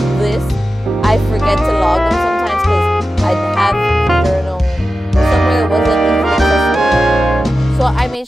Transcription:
0.00 0.48 C2 medium
0.00 0.46 F3 medium
0.00 0.49 G3 medium
0.00 0.46 A#3 medium
0.00 0.49 C4 medium
0.00 0.48 C#4 medium
0.00 0.46 D#4 medium
0.00 0.49 F4 medium
0.00 0.47 G4 medium
0.32 ride soft
0.49 1.02 G#1 medium
0.49 2.62 C3 medium
0.49 2.62 A#3 medium
0.49 4.61 C4 medium
0.49 2.62 G4 medium
0.49 kick soft
0.49 ride medium
0.86 1.54 F3 medium
0.86 1.53 A#3 medium
0.86 1.54 D#4 medium
0.86 1.54 G4 medium
1.03 1.55 G1 medium
1.03 kick soft
1.03 snare medium
1.03 hi-hat pedal medium
1.03 ride medium
1.39 1.62 D4 medium
1.39 ride soft
1.57 2.09 A#1 medium
1.57 1.97 D#4 medium
1.57 kick soft
1.57 ride medium
1.95 2.15 E4 loud
2.10 2.62 D#2 medium
2.10 2.48 F4 loud
2.10 kick soft
2.10 snare medium
2.10 hi-hat pedal medium
2.10 ride medium
2.47 2.69 G4 loud
2.47 ride medium
2.63 3.16 F2 medium
2.63 3.70 D#3 medium
2.63 3.70 G3 medium
2.63 4.61 F4 medium
2.63 3.01 G#4 loud
2.63 kick soft
2.63 ride medium
3.00 3.18 C4 medium
3.00 snare soft
3.17 3.69 G2 medium
3.17 3.55 D#4 medium
3.17 kick soft
3.17 snare medium
3.17 hi-hat pedal medium
3.17 ride medium
3.53 3.75 G4 loud
3.53 ride soft
3.70 4.23 A#2 medium
3.70 4.61 D3 medium
3.70 4.61 A#3 medium
3.70 4.08 G#4 loud
3.89 floor tom medium
4.07 4.23 D3 medium
4.07 4.24 G3 medium
4.07 4.24 C4 medium
4.07 4.24 F4 medium
4.07 4.19 F4 loud
4.07 floor tom medium
4.24 4.76 D3 medium
4.24 snare medium
4.24 hi-hat pedal medium
4.60 kick medium
4.60 crash medium
4.78 5.30 G2 medium
4.78 6.90 A#2 medium
4.78 6.90 G3 medium
4.78 6.90 A#3 medium
4.78 6.90 D#4 medium
4.78 kick soft
5.13 5.64 G3 medium
5.13 5.64 A#3 medium
5.13 5.64 D#4 medium
5.13 5.65 G4 medium
5.13 5.65 D5 medium
5.13 5.65 D#5 loud
5.13 kick loud
5.13 crash medium
5.31 5.83 F2 medium
5.31 hi-hat pedal medium
5.68 6.21 G3 medium
5.68 6.21 A#3 medium
5.68 6.21 D#4 medium
5.68 6.22 D#4 medium
5.68 6.21 G4 medium
5.68 6.21 D5 medium
5.85 6.37 D#2 medium
5.85 kick soft
5.85 ride medium
6.22 6.39 D4 medium
6.22 6.39 F4 medium
6.22 6.39 G4 medium
6.22 6.39 A#4 medium
6.22 6.40 F5 medium
6.38 6.90 D2 loud
6.38 6.71 A#3 medium
6.38 6.71 D4 medium
6.38 6.72 D#4 medium
6.38 6.72 G4 medium
6.38 6.72 A#4 medium
6.38 6.72 D5 medium
6.38 6.72 G5 loud
6.38 kick soft
6.38 snare medium
6.38 hi-hat pedal medium
6.38 ride medium
6.74 7.45 C#3 loud
6.74 7.45 F3 loud
6.74 7.45 G#3 loud
6.74 7.46 F4 loud
6.74 7.46 C5 loud
6.74 7.46 C#5 loud
6.74 7.46 G#5 loud
6.74 ride medium
6.91 7.43 A#1 medium
6.91 7.98 G#3 medium
6.91 7.97 A#3 medium
6.91 7.98 C#4 medium
6.91 7.97 D#4 medium
6.91 kick soft
6.91 ride medium
7.45 7.97 C2 medium
7.45 kick soft
7.45 snare medium
7.45 hi-hat pedal medium
7.45 ride medium
7.81 ride medium
7.98 8.16 D#2 loud
7.98 8.16 D#3 medium
7.98 8.16 G3 medium
7.98 8.16 C#4 medium
7.98 8.16 E4 loud
7.98 kick soft
7.98 ride medium

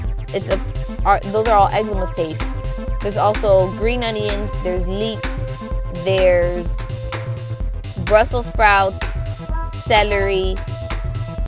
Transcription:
0.04 0.12 A2 medium
0.04 7.61 C5 medium
0.04 kick loud
0.18 0.23 A2 medium
0.28 0.35 C3 medium
0.28 open hi-hat loud
0.41 0.47 A2 medium
0.41 mid tom medium
0.52 0.63 C4 loud
0.52 kick loud
0.52 clap loud
0.65 0.71 G2 loud
0.75 0.83 C3 loud
0.75 kick medium
0.75 open hi-hat loud
0.89 0.94 A3 loud
0.99 1.06 A2 medium
0.99 kick loud
1.12 1.18 A2 medium
1.23 1.30 C3 medium
1.23 open hi-hat loud
1.36 1.42 A2 medium
1.46 1.57 C4 loud
1.46 kick loud
1.46 clap loud
1.59 1.65 G2 loud
1.59 kick medium
1.59 mid tom medium
1.70 1.77 C3 loud
1.70 open hi-hat medium
1.83 1.89 A3 loud
1.93 2.01 A2 medium
1.93 2.07 E4 medium
1.93 kick loud
2.07 2.12 A2 medium
2.17 2.24 C3 medium
2.17 open hi-hat medium
2.30 2.36 A2 medium
2.30 mid tom medium
2.41 2.52 C4 loud
2.41 kick loud
2.41 clap loud
2.54 2.60 G2 loud
2.64 2.72 C3 loud
2.64 kick medium
2.64 open hi-hat medium
2.78 2.83 A3 loud
2.88 2.95 A2 medium
2.88 kick loud
3.01 3.07 A2 medium
3.01 clap soft
3.12 3.19 C3 medium
3.12 open hi-hat medium
3.12 mid tom medium
3.25 3.31 A2 medium
3.35 3.46 C4 loud
3.35 kick loud
3.35 clap loud
3.48 3.54 G2 loud
3.48 kick medium
3.48 mid tom loud
3.59 3.66 C3 loud
3.59 open hi-hat medium
3.59 mid tom loud
3.72 3.78 A3 medium
3.82 3.90 A2 medium
3.82 kick loud
3.96 4.01 A2 medium
4.06 4.13 C3 medium
4.06 open hi-hat loud
4.19 4.25 A2 medium
4.19 mid tom medium
4.30 4.41 C4 loud
4.30 kick loud
4.30 clap loud
4.43 4.49 G2 loud
4.53 4.61 C3 loud
4.53 kick medium
4.53 open hi-hat medium
4.67 4.72 A3 loud
4.77 4.84 A2 medium
4.77 kick loud
4.90 4.96 A2 medium
5.01 5.08 C3 medium
5.01 open hi-hat loud
5.14 5.20 A2 medium
5.24 5.35 C4 loud
5.24 kick loud
5.24 clap loud
5.37 5.43 G2 loud
5.37 kick medium
5.37 mid tom loud
5.48 5.55 C3 loud
5.48 open hi-hat medium
5.61 5.67 A3 loud
5.71 5.79 A2 medium
5.71 kick loud
5.85 5.90 A2 medium
5.95 6.02 C3 medium
5.95 open hi-hat loud
6.08 6.14 A2 medium
6.08 mid tom medium
6.19 6.30 C4 loud
6.19 kick loud
6.19 clap loud
6.32 6.38 G2 loud
6.42 6.50 C3 loud
6.42 kick medium
6.42 open hi-hat medium
6.56 6.61 A3 loud
6.66 6.73 A2 medium
6.66 kick loud
6.79 6.85 A2 medium
6.79 clap soft
6.89 6.97 G2 medium
6.89 open hi-hat loud
6.89 mid tom loud
7.03 7.09 A1 medium
7.13 7.24 A2 loud
7.13 clap loud
7.26 7.35 A2 medium
7.26 mid tom loud
7.37 7.41 A2 medium
7.37 open hi-hat medium
7.37 mid tom loud
7.50 7.53 A2 loud
7.60 7.68 E2 medium
7.60 11.46 E5 medium
7.60 kick loud
7.74 7.79 E2 medium
7.84 7.91 G2 medium
7.84 open hi-hat loud
7.97 8.03 E2 medium
7.97 mid tom loud
8.08 8.15 G2 medium
8.08 kick loud
8.08 clap loud
8.21 8.27 D2 loud
8.31 8.39 G2 loud
8.31 kick medium
8.31 open hi-hat medium
8.45 8.50 E3 loud
8.55 8.62 E2 medium
8.55 kick loud
8.68 8.74 E2 medium
8.78 8.86 G2 medium
8.78 open hi-hat loud
8.92 8.97 E2 medium
9.02 9.09 G2 medium
9.02 kick loud
9.02 clap loud
9.15 9.21 D2 loud
9.15 kick medium
9.15 mid tom loud
9.26 9.33 G2 loud
9.26 open hi-hat medium
9.39 9.45 E3 loud
9.49 9.57 E2 medium
9.49 9.63 E4 medium
9.49 kick loud
9.63 9.68 E2 medium
9.73 9.80 G2 medium
9.73 open hi-hat loud
9.86 9.92 E2 medium
9.86 mid tom medium
9.97 10.04 G2 medium
9.97 kick loud
9.97 clap loud
10.10 10.16 D2 loud
10.10 10.17 E4 medium
10.20 10.28 G2 loud
10.20 10.29 E4 medium
10.20 kick medium
10.20 open hi-hat loud
10.34 10.39 E3 loud
10.44 10.51 E2 medium
10.44 kick loud
10.57 10.63 E2 medium
10.57 clap soft
10.67 10.75 G2 medium
10.67 open hi-hat loud
10.67 mid tom medium
10.81 10.86 E2 medium
10.91 10.98 G2 medium
10.91 kick loud
10.91 clap loud
11.04 11.10 D2 loud
11.04 kick medium
11.04 mid tom loud
11.15 11.22 G2 loud
11.15 open hi-hat loud
11.15 mid tom loud
11.28 11.34 E3 loud
11.38 11.46 E2 medium
11.38 kick loud

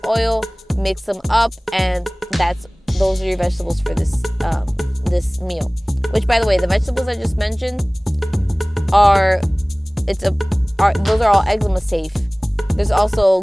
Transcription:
0.04 cross-stick medium
0.04 shaker soft
0.15 kick medium
0.15 shaker medium
0.31 shaker soft
0.43 cross-stick loud
0.43 shaker loud
0.59 shaker soft
0.70 kick loud
0.70 shaker medium
0.86 shaker medium
0.97 shaker medium
1.13 shaker medium
1.24 kick medium
1.24 shaker medium
1.40 shaker medium
1.52 shaker medium
1.68 cross-stick medium
1.68 shaker soft
1.79 kick loud
1.79 shaker medium
1.95 shaker soft
2.06 cross-stick medium
2.06 shaker loud
2.22 cross-stick medium
2.22 shaker soft
2.34 kick loud
2.34 snare medium
2.88 3.66 G1 loud
2.88 kick loud
2.88 crash loud
2.88 shaker medium
3.04 shaker medium
3.16 shaker medium
3.31 shaker medium
3.43 kick medium
3.43 shaker medium
3.59 shaker medium
3.70 3.96 G1 loud
3.70 shaker medium
3.86 cross-stick medium
3.86 shaker soft
3.97 4.12 D2 loud
3.97 kick loud
3.97 shaker medium
4.13 4.39 A#1 medium
4.13 shaker soft
4.25 cross-stick medium
4.25 shaker loud
4.40 4.51 G1 loud
4.40 cross-stick medium
4.40 shaker soft
4.52 kick loud
4.52 shaker medium
4.68 4.79 G1 medium
4.68 shaker soft
4.79 5.05 C2 loud
4.79 cross-stick loud
4.79 shaker loud
4.95 shaker medium
5.06 5.84 C2 loud
5.06 kick loud
5.06 shaker medium
5.22 shaker medium
5.34 shaker medium
5.50 shaker medium
5.61 kick medium
5.61 shaker medium
5.77 shaker medium
5.88 6.40 C2 loud
5.88 shaker medium
6.04 cross-stick medium
6.04 shaker soft
6.15 kick loud
6.15 shaker medium
6.31 shaker soft
6.43 6.69 A#1 medium
6.43 cross-stick loud
6.43 shaker loud
6.59 cross-stick medium
6.59 shaker soft
6.70 6.99 C2 loud
6.70 kick loud
6.70 shaker medium
6.86 shaker soft
6.97 7.23 D#2 loud
6.97 cross-stick loud
6.97 shaker loud
7.13 shaker soft
7.25 8.02 D2 loud
7.25 kick loud
7.25 shaker medium
7.40 shaker medium
7.52 shaker medium
7.68 shaker medium
7.79 kick loud
7.79 shaker medium
7.95 shaker medium
8.06 8.33 D2 loud
8.06 shaker medium
8.22 cross-stick loud
8.22 shaker soft
8.33 8.49 F#2 loud
8.33 kick loud
8.33 shaker medium
8.49 8.76 D#2 medium
8.49 shaker soft
8.61 cross-stick medium
8.61 shaker loud
8.77 8.88 D2 medium
8.77 cross-stick medium
8.77 shaker soft
8.88 kick loud
8.88 shaker medium
9.04 9.15 D2 loud
9.04 shaker medium
9.15 9.42 D#2 medium
9.15 cross-stick loud
9.15 shaker loud
9.31 shaker soft
9.43 10.21 D2 loud
9.43 kick loud
9.43 shaker medium
9.59 shaker medium
9.70 shaker medium
9.86 shaker medium
9.97 kick medium
9.97 shaker medium
10.13 shaker medium
10.25 10.51 D2 medium
10.25 shaker medium
10.40 cross-stick medium
10.40 shaker soft
10.52 10.67 C2 loud
10.52 kick loud
10.52 shaker medium
10.68 shaker soft
10.79 10.94 D2 loud
10.79 cross-stick medium
10.79 shaker loud
10.95 11.06 D#2 medium
10.95 cross-stick medium
10.95 shaker soft
11.06 11.22 D2 medium
11.06 kick loud
11.06 clap medium
11.06 shaker medium
11.22 shaker soft
11.34 11.49 D2 medium
11.34 kick loud
11.34 cross-stick loud
11.34 open hi-hat medium
11.34 shaker loud
11.50 shaker medium
11.61 12.39 G1 loud
11.61 kick loud
11.61 shaker medium
11.77 shaker medium
11.88 shaker medium
12.04 shaker medium
12.15 kick loud
12.15 shaker medium
12.32 shaker medium
12.43 12.69 G1 loud
12.43 shaker medium
12.59 cross-stick medium
12.59 shaker soft
12.70 12.85 D2 loud
12.70 kick loud
12.70 shaker medium
12.86 13.12 A#1 medium
12.86 shaker soft
12.97 cross-stick medium
12.97 shaker loud
13.13 13.23 G1 medium
13.13 cross-stick medium
13.13 shaker soft

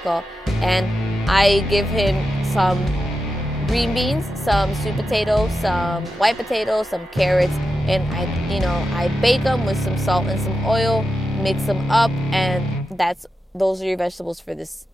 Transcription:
0.47 1.23 A1 loud
0.47 1.26 A2 loud
0.47 kick loud
0.47 snare loud
0.47 crash medium
1.27 2.03 E1 loud
1.27 2.06 E2 medium
1.27 kick loud
1.27 crash medium
2.07 2.84 C#1 medium
2.07 2.87 C#2 loud
2.07 kick loud
2.07 crash medium
2.69 snare soft
2.87 3.65 D1 loud
2.87 3.68 D2 loud
2.87 kick loud
2.87 crash medium
3.69 4.07 E1 loud
3.69 4.09 E2 loud
3.69 kick loud
3.69 snare loud
3.69 crash medium
4.10 4.49 C#1 medium
4.10 4.44 C#2 medium
4.52 4.91 D1 loud
4.52 4.93 D2 loud
4.52 kick loud
4.52 crash medium
4.95 5.35 C#1 loud
4.95 5.29 C#2 medium
5.37 5.78 E1 medium
5.37 5.80 E2 loud
5.37 kick loud
5.37 crash medium
6.04 snare soft
6.25 crash medium
7.17 8.08 D1 loud
7.17 8.11 D2 loud
7.17 snare medium
7.40 snare medium
7.63 high tom medium
7.87 high tom medium
8.12 8.58 E1 loud
8.12 8.60 E2 loud
8.12 mid tom loud
8.36 mid tom medium
8.60 12.67 C#1 loud
8.60 12.71 C#2 loud
8.60 12.73 G#2 loud
8.60 kick loud
8.60 crash medium
8.65 12.75 C#3 loud

